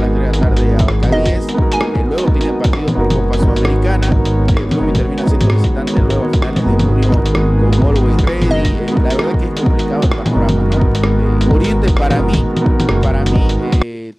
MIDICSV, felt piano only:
0, 0, Header, 1, 2, 480
1, 0, Start_track
1, 0, Key_signature, 5, "minor"
1, 0, Tempo, 461538
1, 449, Time_signature, 4, 2, 24, 8
1, 14380, End_track
2, 0, Start_track
2, 0, Title_t, "Felt piano"
2, 0, Program_c, 0, 0
2, 0, Control_c, 0, 64, 127
2, 0, Note_on_c, 0, 59, 94
2, 0, Note_on_c, 0, 63, 85
2, 0, Note_on_c, 0, 66, 84
2, 0, Note_on_c, 0, 70, 101
2, 383, Note_off_c, 0, 59, 0
2, 399, Note_on_c, 0, 59, 85
2, 410, Note_off_c, 0, 63, 0
2, 425, Note_on_c, 0, 63, 73
2, 431, Note_off_c, 0, 66, 0
2, 444, Note_off_c, 0, 70, 0
2, 451, Note_on_c, 0, 66, 76
2, 481, Note_on_c, 0, 70, 93
2, 1121, Note_off_c, 0, 59, 0
2, 1134, Note_off_c, 0, 63, 0
2, 1138, Note_on_c, 0, 59, 76
2, 1147, Note_off_c, 0, 66, 0
2, 1153, Note_on_c, 0, 63, 69
2, 1162, Note_off_c, 0, 70, 0
2, 1165, Note_on_c, 0, 66, 71
2, 1182, Note_on_c, 0, 70, 86
2, 1589, Note_off_c, 0, 59, 0
2, 1605, Note_on_c, 0, 59, 91
2, 1620, Note_off_c, 0, 63, 0
2, 1628, Note_off_c, 0, 66, 0
2, 1635, Note_on_c, 0, 63, 86
2, 1637, Note_off_c, 0, 70, 0
2, 1657, Note_on_c, 0, 66, 85
2, 1686, Note_on_c, 0, 70, 101
2, 2308, Note_off_c, 0, 59, 0
2, 2323, Note_on_c, 0, 59, 83
2, 2336, Note_off_c, 0, 63, 0
2, 2351, Note_off_c, 0, 66, 0
2, 2351, Note_on_c, 0, 63, 76
2, 2365, Note_off_c, 0, 70, 0
2, 2379, Note_on_c, 0, 66, 78
2, 2407, Note_on_c, 0, 70, 94
2, 3043, Note_off_c, 0, 59, 0
2, 3058, Note_off_c, 0, 63, 0
2, 3065, Note_on_c, 0, 59, 77
2, 3071, Note_off_c, 0, 66, 0
2, 3081, Note_on_c, 0, 63, 69
2, 3085, Note_off_c, 0, 70, 0
2, 3098, Note_on_c, 0, 66, 70
2, 3109, Note_on_c, 0, 70, 88
2, 3514, Note_off_c, 0, 59, 0
2, 3530, Note_on_c, 0, 59, 94
2, 3540, Note_off_c, 0, 63, 0
2, 3555, Note_off_c, 0, 66, 0
2, 3555, Note_on_c, 0, 63, 84
2, 3560, Note_off_c, 0, 70, 0
2, 3585, Note_on_c, 0, 66, 88
2, 3614, Note_on_c, 0, 70, 102
2, 4230, Note_off_c, 0, 59, 0
2, 4245, Note_on_c, 0, 59, 82
2, 4256, Note_off_c, 0, 63, 0
2, 4271, Note_on_c, 0, 63, 75
2, 4274, Note_off_c, 0, 66, 0
2, 4289, Note_off_c, 0, 70, 0
2, 4301, Note_on_c, 0, 66, 76
2, 4327, Note_on_c, 0, 70, 90
2, 4965, Note_off_c, 0, 59, 0
2, 4977, Note_off_c, 0, 63, 0
2, 4981, Note_on_c, 0, 59, 76
2, 4990, Note_off_c, 0, 66, 0
2, 4992, Note_on_c, 0, 63, 70
2, 5004, Note_off_c, 0, 70, 0
2, 5006, Note_on_c, 0, 66, 70
2, 5020, Note_on_c, 0, 70, 87
2, 5426, Note_off_c, 0, 59, 0
2, 5442, Note_on_c, 0, 59, 88
2, 5453, Note_off_c, 0, 63, 0
2, 5469, Note_off_c, 0, 66, 0
2, 5469, Note_on_c, 0, 63, 82
2, 5476, Note_off_c, 0, 70, 0
2, 5495, Note_on_c, 0, 66, 78
2, 5526, Note_on_c, 0, 68, 93
2, 6156, Note_off_c, 0, 59, 0
2, 6172, Note_on_c, 0, 59, 85
2, 6176, Note_off_c, 0, 63, 0
2, 6189, Note_off_c, 0, 66, 0
2, 6201, Note_on_c, 0, 63, 75
2, 6205, Note_off_c, 0, 68, 0
2, 6226, Note_on_c, 0, 66, 74
2, 6254, Note_on_c, 0, 70, 92
2, 6888, Note_off_c, 0, 59, 0
2, 6900, Note_off_c, 0, 63, 0
2, 6904, Note_on_c, 0, 59, 76
2, 6915, Note_off_c, 0, 66, 0
2, 6916, Note_on_c, 0, 63, 70
2, 6929, Note_off_c, 0, 70, 0
2, 6931, Note_on_c, 0, 66, 69
2, 6945, Note_on_c, 0, 70, 82
2, 7356, Note_off_c, 0, 59, 0
2, 7371, Note_on_c, 0, 59, 93
2, 7381, Note_off_c, 0, 63, 0
2, 7391, Note_off_c, 0, 66, 0
2, 7396, Note_on_c, 0, 63, 85
2, 7398, Note_off_c, 0, 70, 0
2, 7427, Note_on_c, 0, 66, 83
2, 7456, Note_on_c, 0, 70, 99
2, 8071, Note_off_c, 0, 59, 0
2, 8087, Note_on_c, 0, 59, 81
2, 8096, Note_off_c, 0, 63, 0
2, 8112, Note_on_c, 0, 63, 77
2, 8116, Note_off_c, 0, 66, 0
2, 8130, Note_off_c, 0, 70, 0
2, 8144, Note_on_c, 0, 66, 75
2, 8170, Note_on_c, 0, 70, 88
2, 8805, Note_off_c, 0, 59, 0
2, 8818, Note_off_c, 0, 63, 0
2, 8827, Note_on_c, 0, 59, 75
2, 8834, Note_off_c, 0, 66, 0
2, 8845, Note_on_c, 0, 63, 69
2, 8847, Note_off_c, 0, 70, 0
2, 8855, Note_on_c, 0, 66, 71
2, 8873, Note_on_c, 0, 70, 84
2, 9265, Note_off_c, 0, 59, 0
2, 9281, Note_on_c, 0, 59, 93
2, 9296, Note_off_c, 0, 63, 0
2, 9311, Note_on_c, 0, 63, 86
2, 9313, Note_off_c, 0, 66, 0
2, 9322, Note_off_c, 0, 70, 0
2, 9335, Note_on_c, 0, 66, 83
2, 9365, Note_on_c, 0, 70, 105
2, 9989, Note_off_c, 0, 59, 0
2, 10004, Note_on_c, 0, 59, 81
2, 10012, Note_off_c, 0, 63, 0
2, 10027, Note_on_c, 0, 63, 77
2, 10029, Note_off_c, 0, 66, 0
2, 10044, Note_off_c, 0, 70, 0
2, 10058, Note_on_c, 0, 66, 75
2, 10086, Note_on_c, 0, 70, 94
2, 10724, Note_off_c, 0, 59, 0
2, 10736, Note_off_c, 0, 63, 0
2, 10745, Note_on_c, 0, 59, 78
2, 10751, Note_off_c, 0, 66, 0
2, 10756, Note_on_c, 0, 63, 71
2, 10765, Note_off_c, 0, 70, 0
2, 10771, Note_on_c, 0, 66, 72
2, 10786, Note_on_c, 0, 70, 87
2, 11179, Note_off_c, 0, 59, 0
2, 11195, Note_on_c, 0, 59, 94
2, 11208, Note_off_c, 0, 63, 0
2, 11223, Note_on_c, 0, 63, 88
2, 11231, Note_off_c, 0, 66, 0
2, 11238, Note_off_c, 0, 70, 0
2, 11252, Note_on_c, 0, 66, 85
2, 11279, Note_on_c, 0, 70, 100
2, 11904, Note_off_c, 0, 59, 0
2, 11920, Note_on_c, 0, 59, 83
2, 11933, Note_off_c, 0, 63, 0
2, 11948, Note_off_c, 0, 66, 0
2, 11951, Note_on_c, 0, 63, 77
2, 11961, Note_off_c, 0, 70, 0
2, 11978, Note_on_c, 0, 66, 74
2, 12005, Note_on_c, 0, 70, 92
2, 12642, Note_off_c, 0, 59, 0
2, 12657, Note_off_c, 0, 63, 0
2, 12661, Note_on_c, 0, 59, 78
2, 12671, Note_off_c, 0, 66, 0
2, 12675, Note_on_c, 0, 63, 71
2, 12685, Note_off_c, 0, 70, 0
2, 12694, Note_on_c, 0, 66, 73
2, 12703, Note_on_c, 0, 70, 85
2, 13106, Note_off_c, 0, 59, 0
2, 13121, Note_on_c, 0, 59, 93
2, 13134, Note_off_c, 0, 63, 0
2, 13149, Note_on_c, 0, 63, 88
2, 13152, Note_off_c, 0, 66, 0
2, 13157, Note_off_c, 0, 70, 0
2, 13177, Note_on_c, 0, 66, 82
2, 13206, Note_on_c, 0, 70, 101
2, 13830, Note_off_c, 0, 59, 0
2, 13845, Note_on_c, 0, 59, 82
2, 13857, Note_off_c, 0, 63, 0
2, 13870, Note_off_c, 0, 66, 0
2, 13872, Note_on_c, 0, 63, 77
2, 13885, Note_off_c, 0, 70, 0
2, 13901, Note_on_c, 0, 66, 79
2, 13928, Note_on_c, 0, 70, 92
2, 14380, Note_off_c, 0, 59, 0
2, 14380, Note_off_c, 0, 63, 0
2, 14380, Note_off_c, 0, 66, 0
2, 14380, Note_off_c, 0, 70, 0
2, 14380, End_track
0, 0, End_of_file